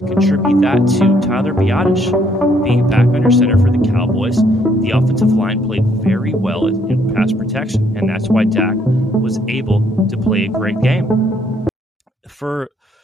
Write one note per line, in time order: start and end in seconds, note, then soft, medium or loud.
0.17 0.36 G3 medium
0.45 0.64 D4 medium
0.73 0.92 B2 medium
1.01 1.20 G3 medium
1.57 1.76 G2 medium
1.85 1.96 F#3 medium
2.13 2.32 G3 medium
2.41 2.60 D4 medium
2.69 2.88 B2 medium
2.97 3.24 B2 loud
3.25 3.44 B3 medium
3.53 3.72 G2 medium
3.81 4.00 A2 medium
4.09 4.21 G3 medium
4.37 4.56 A3 medium
4.65 4.84 E4 medium
4.93 5.12 C3 medium
5.21 5.40 A3 medium
5.77 5.97 A2 medium
6.06 6.17 G3 medium
6.34 6.53 A3 medium
6.62 6.81 E4 medium
6.90 7.09 C3 medium
7.18 7.37 A3 medium
7.74 7.93 A2 medium
8.02 8.13 G3 medium
8.30 8.49 A3 medium
8.58 8.77 E4 medium
8.86 9.05 C3 medium
9.14 9.33 A3 medium
9.70 9.89 A2 medium
9.98 10.09 G3 medium
10.26 10.45 A3 medium
10.54 10.73 E4 medium
10.82 11.01 C3 medium
11.10 11.29 A3 medium